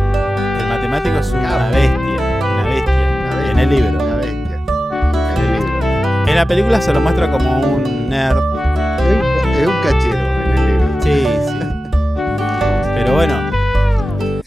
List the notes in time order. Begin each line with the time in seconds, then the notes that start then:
Already playing: G1 G3 B3 F#4 G4
0.14 D4
0.25 G1
0.36 G3 B3
0.59 F#5
0.82 muted nylon-string guitar stroke
1.05 G1 B3
1.27 A1 G3 B3 F#4
1.50 B1 B3 E4 F#4
1.72 C2 C3 E3 G3 C4 E4 G4
1.96 C2 C5
2.17 C3 E3 G3 C4 E4 A4
2.30 G2
2.41 G4 B4
2.63 C2 A4, muted nylon-string guitar stroke
2.86 C2 G4 C5
3.09 E3 G3 C4 E4
3.20 C2
3.31 E3 G3 C4 E4 A4
3.54 D2 D3 A3 D4 F#4
3.77 D2 F#4
4.00 D3 A3 D4 F#4
4.11 A1
4.22 F#4
4.45 D2, muted nylon-string guitar stroke
4.68 D2 D5
4.91 D3 A3 D4 F#4
5.02 D2
5.13 A3 D4 E4 F#4
5.36 C2 C3 E3 G3 C4 E4 G4
5.58 C2 C5
5.81 C3 E3 G3 C4 E4 A4
5.92 G2
6.04 G4 B4
6.26 C2 A4, muted nylon-string guitar stroke
6.49 C2 G4 C5
6.72 E3 G3 C4 E4
6.83 C2
6.94 E3 G3 C4 E4 A4
7.17 D2 D3 A3 D4 F#4
7.40 D2 F#4
7.62 D3 A3 D4 F#4
7.74 A1
7.85 F#4
8.07 D2, muted nylon-string guitar stroke
8.30 D2 D5
8.53 D3 A3 D4 F#4
8.64 D2
8.75 A3 D4 E4 F#4
8.98 C2 C3 E3 G3 C4 E4 G4
9.20 C2 C5
9.44 C3 E3 G3 C4 E4 A4
9.54 G2
9.66 G4 B4
9.89 C2 A4, muted nylon-string guitar stroke
10.11 C2 G4 C5
10.34 E3 G3 C4 E4
10.46 C2
10.57 E3 G3 C4 E4 A4
10.79 D2 D3 A3 D4 F#4
10.87 G4
10.94 F#4
11.02 D2 F#4
11.25 D3 A3 D4 F#4
11.36 A1
11.47 F#4
11.70 D2, muted nylon-string guitar stroke
11.92 D2 D5
12.15 D3 A3 D4 F#4
12.27 G#1
12.38 A3 D4 F#4 G4
12.60 G1 B2 D3 G3 B3 D4 G4
12.83 G1 G4
13.06 B2 D3 G3 B3 G4
13.17 D2
13.29 B4
13.52 G1 B4, muted nylon-string guitar stroke
13.74 G1 D5
13.97 D3 G3 B3 G4
14.08 G1
14.19 D3 G3 B3 G4 A4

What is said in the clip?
matemático es una Capo. bestia. Una bestia. Una bestia, En el libro. Una bestia. En el libro. En la película se lo muestra como un nerd. Es un, es un cachero en el libro. Sí, sí. Pero bueno.